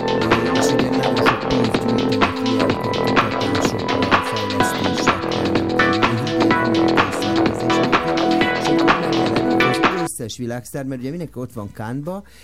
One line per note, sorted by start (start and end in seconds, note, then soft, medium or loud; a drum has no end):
0.00 0.19 E1 loud
0.00 4.56 C4 medium
0.00 4.60 C4 medium
0.00 4.56 A4 medium
0.00 4.56 B4 medium
0.00 2.09 A5 medium
0.08 closed hi-hat medium
0.08 open hi-hat loud
0.21 0.54 E2 loud
0.21 kick medium
0.21 closed hi-hat medium
0.21 shaker medium
0.32 kick loud
0.32 snare loud
0.32 clap loud
0.32 closed hi-hat loud
0.32 closed hi-hat soft
0.32 shaker medium
0.45 snare soft
0.45 shaker soft
0.55 0.78 E1 loud
0.55 closed hi-hat medium
0.55 open hi-hat loud
0.69 snare soft
0.69 closed hi-hat medium
0.69 shaker medium
0.79 1.01 E1 loud
0.79 kick loud
0.79 closed hi-hat medium
0.79 shaker medium
0.92 snare medium
0.92 shaker soft
1.03 1.15 G1 loud
1.03 closed hi-hat medium
1.03 open hi-hat loud
1.16 1.38 E1 loud
1.16 closed hi-hat soft
1.16 closed hi-hat medium
1.16 shaker medium
1.26 kick loud
1.26 snare loud
1.26 clap loud
1.26 closed hi-hat medium
1.26 shaker medium
1.40 1.62 E1 loud
1.40 closed hi-hat soft
1.40 shaker soft
1.50 closed hi-hat medium
1.50 open hi-hat medium
1.64 2.10 E1 medium
1.64 kick medium
1.64 closed hi-hat medium
1.64 shaker medium
1.74 kick loud
1.74 closed hi-hat medium
1.74 shaker medium
1.89 shaker soft
1.94 6.02 B5 medium
1.94 closed hi-hat medium
1.94 open hi-hat loud
2.12 closed hi-hat soft
2.12 closed hi-hat medium
2.12 shaker medium
2.22 kick loud
2.22 snare loud
2.22 clap loud
2.22 closed hi-hat medium
2.22 shaker medium
2.36 shaker soft
2.46 closed hi-hat medium
2.46 open hi-hat loud
2.60 2.68 E1 loud
2.60 closed hi-hat medium
2.60 shaker medium
2.70 2.92 E1 loud
2.70 kick loud
2.70 closed hi-hat medium
2.70 shaker medium
2.84 shaker soft
2.93 3.29 E1 loud
2.93 closed hi-hat medium
2.93 open hi-hat loud
3.07 closed hi-hat medium
3.07 closed hi-hat soft
3.07 shaker medium
3.17 kick loud
3.17 snare loud
3.17 clap loud
3.17 closed hi-hat medium
3.17 open hi-hat medium
3.17 shaker medium
3.31 3.63 E1 loud
3.31 shaker soft
3.41 closed hi-hat medium
3.41 open hi-hat loud
3.55 closed hi-hat medium
3.55 shaker medium
3.65 3.87 E1 loud
3.65 kick loud
3.65 closed hi-hat medium
3.65 shaker medium
3.79 closed hi-hat soft
3.79 shaker soft
3.88 4.11 E1 loud
3.88 snare loud
3.88 closed hi-hat medium
3.88 open hi-hat loud
4.02 kick medium
4.02 snare loud
4.02 closed hi-hat medium
4.02 shaker medium
4.12 kick loud
4.12 snare loud
4.12 clap loud
4.12 closed hi-hat medium
4.12 shaker medium
4.26 snare medium
4.26 closed hi-hat medium
4.26 shaker soft
4.36 closed hi-hat medium
4.36 open hi-hat medium
4.50 snare soft
4.50 closed hi-hat medium
4.50 shaker medium
4.60 4.82 E1 medium
4.60 4.73 E4 loud
4.60 10.07 E4 medium
4.60 4.73 F#4 medium
4.60 4.73 B4 loud
4.60 8.37 B4 medium
4.60 10.07 F#5 medium
4.60 kick loud
4.60 closed hi-hat medium
4.60 crash medium
4.60 shaker medium
4.74 snare medium
4.74 shaker soft
4.83 4.95 F#1 medium
4.83 10.07 B4 medium
4.83 closed hi-hat medium
4.83 open hi-hat loud
4.97 5.19 E1 loud
4.97 closed hi-hat soft
4.97 closed hi-hat medium
4.97 shaker medium
5.08 kick loud
5.08 snare loud
5.08 clap loud
5.08 closed hi-hat medium
5.08 shaker medium
5.21 5.43 E1 loud
5.21 10.07 F#5 medium
5.21 closed hi-hat soft
5.21 shaker soft
5.32 closed hi-hat medium
5.32 open hi-hat loud
5.45 kick medium
5.45 closed hi-hat medium
5.45 shaker medium
5.55 kick loud
5.55 closed hi-hat medium
5.55 shaker medium
5.69 shaker soft
5.79 5.92 E4 medium
5.79 5.92 F#4 medium
5.79 5.92 D5 medium
5.79 closed hi-hat medium
5.79 open hi-hat loud
5.93 closed hi-hat soft
5.93 closed hi-hat medium
5.93 shaker medium
6.03 kick loud
6.03 snare loud
6.03 clap loud
6.03 closed hi-hat medium
6.03 shaker medium
6.17 shaker soft
6.27 closed hi-hat medium
6.27 open hi-hat medium
6.41 6.49 E1 loud
6.41 closed hi-hat medium
6.41 shaker medium
6.51 6.73 E1 loud
6.51 6.64 E4 loud
6.51 6.64 F#4 medium
6.51 6.64 B4 loud
6.51 kick loud
6.51 closed hi-hat medium
6.51 shaker medium
6.65 shaker soft
6.74 7.10 E1 loud
6.74 closed hi-hat medium
6.74 open hi-hat loud
6.88 closed hi-hat soft
6.88 closed hi-hat medium
6.88 shaker medium
6.98 kick loud
6.98 snare loud
6.98 clap loud
6.98 closed hi-hat medium
6.98 open hi-hat medium
6.98 shaker medium
7.12 7.44 E1 loud
7.12 shaker soft
7.21 closed hi-hat medium
7.21 open hi-hat loud
7.36 closed hi-hat medium
7.36 shaker medium
7.46 7.81 E1 loud
7.46 kick loud
7.46 closed hi-hat medium
7.46 shaker medium
7.60 shaker soft
7.70 7.83 E4 medium
7.70 7.83 F#4 medium
7.70 7.83 D5 medium
7.70 closed hi-hat medium
7.70 open hi-hat loud
7.83 8.16 E2 loud
7.83 kick medium
7.83 closed hi-hat medium
7.83 shaker medium
7.93 kick loud
7.93 snare loud
7.93 clap loud
7.93 closed hi-hat medium
7.93 shaker medium
8.06 snare soft
8.06 shaker soft
8.17 8.39 E1 loud
8.17 closed hi-hat medium
8.17 open hi-hat loud
8.31 snare medium
8.31 closed hi-hat medium
8.31 shaker medium
8.41 8.63 E1 loud
8.41 8.54 E4 medium
8.41 8.54 F#4 medium
8.41 10.07 A4 medium
8.41 8.54 B4 loud
8.41 kick loud
8.41 closed hi-hat medium
8.41 shaker medium
8.55 snare medium
8.55 shaker soft
8.65 8.76 F#1 loud
8.65 closed hi-hat medium
8.65 open hi-hat loud
8.79 9.00 E1 loud
8.79 closed hi-hat medium
8.79 closed hi-hat soft
8.79 shaker medium
8.88 kick loud
8.88 snare loud
8.88 clap loud
8.88 closed hi-hat medium
8.88 shaker medium
9.02 9.24 E1 loud
9.02 closed hi-hat soft
9.02 shaker soft
9.12 closed hi-hat medium
9.12 open hi-hat loud
9.26 kick medium
9.26 closed hi-hat medium
9.26 shaker medium
9.36 kick loud
9.36 closed hi-hat medium
9.36 shaker medium
9.50 shaker soft
9.60 9.73 E4 medium
9.60 9.73 F#4 medium
9.60 9.73 D5 medium
9.60 closed hi-hat medium
9.60 open hi-hat loud
9.73 closed hi-hat soft
9.73 closed hi-hat medium
9.73 shaker medium
9.84 kick loud
9.84 snare loud
9.84 clap loud
9.84 closed hi-hat medium
9.84 closed hi-hat soft
9.84 shaker medium
9.98 shaker soft